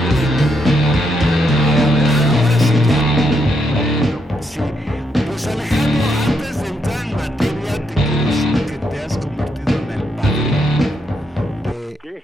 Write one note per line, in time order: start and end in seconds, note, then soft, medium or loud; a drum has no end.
0.00 0.10 F2 loud
0.10 0.37 C2 loud
0.10 0.39 C3 loud
0.10 kick loud
0.10 ride loud
0.38 0.66 D1 medium
0.38 0.62 D2 medium
0.38 ride medium
0.65 0.93 D1 medium
0.65 0.93 D2 loud
0.65 snare loud
0.65 ride loud
0.94 1.20 F1 loud
0.94 1.21 F2 loud
0.94 kick loud
0.94 ride medium
1.20 1.48 E1 loud
1.20 1.49 E2 loud
1.20 kick loud
1.20 ride loud
1.48 2.30 D1 medium
1.48 2.33 D2 loud
1.48 ride medium
1.77 snare loud
1.77 ride loud
2.05 ride medium
2.33 2.87 A#1 loud
2.33 2.89 A#2 loud
2.33 snare medium
2.61 snare medium
2.74 snare medium
2.89 3.42 D1 medium
2.89 3.44 D2 loud
2.89 snare medium
3.17 snare loud
3.31 snare loud
3.45 3.99 D1 medium
3.45 3.68 D2 medium
3.45 3.69 A2 medium
3.45 3.69 D3 medium
3.45 kick loud
3.45 floor tom medium
3.73 3.96 D2 medium
3.73 3.97 A2 medium
3.73 3.97 D3 loud
3.73 floor tom medium
4.02 4.55 F1 medium
4.02 snare medium
4.02 floor tom medium
4.30 floor tom medium
4.58 4.85 A1 medium
4.58 floor tom medium
4.86 5.13 C2 medium
4.86 floor tom medium
5.14 5.67 A1 medium
5.14 snare loud
5.14 floor tom medium
5.44 floor tom medium
5.71 6.24 D1 medium
5.71 5.94 D2 medium
5.71 5.94 A2 medium
5.71 5.95 D3 loud
5.71 kick loud
5.71 floor tom medium
5.99 6.22 D2 medium
5.99 6.22 A2 loud
5.99 6.23 D3 loud
5.99 floor tom medium
6.27 6.81 F1 medium
6.27 snare loud
6.27 floor tom medium
6.55 floor tom medium
6.84 7.11 A1 medium
6.84 floor tom medium
7.12 7.39 C2 medium
7.12 floor tom medium
7.40 7.94 A1 medium
7.40 snare loud
7.40 floor tom medium
7.69 floor tom medium
7.96 8.50 D1 medium
7.96 8.20 D2 medium
7.96 8.21 A2 loud
7.96 8.21 D3 medium
7.96 kick loud
7.96 floor tom medium
8.25 8.48 D2 loud
8.25 8.49 A2 loud
8.25 8.49 D3 loud
8.25 floor tom medium
8.54 9.07 F1 loud
8.54 snare loud
8.54 floor tom medium
8.82 floor tom medium
9.11 9.37 A1 medium
9.11 floor tom medium
9.39 9.66 C2 medium
9.39 floor tom medium
9.67 10.20 A1 medium
9.67 snare loud
9.67 floor tom medium
9.97 floor tom medium
10.23 10.77 D1 medium
10.23 10.47 D2 medium
10.23 10.47 A2 medium
10.23 10.48 D3 medium
10.23 kick loud
10.23 floor tom medium
10.52 10.75 D2 medium
10.52 10.75 A2 loud
10.52 10.76 D3 loud
10.52 floor tom medium
10.79 11.34 F1 medium
10.79 snare loud
10.79 floor tom medium
11.08 floor tom medium
11.37 11.64 A1 medium
11.37 floor tom medium
11.65 11.74 C2 medium
11.65 floor tom medium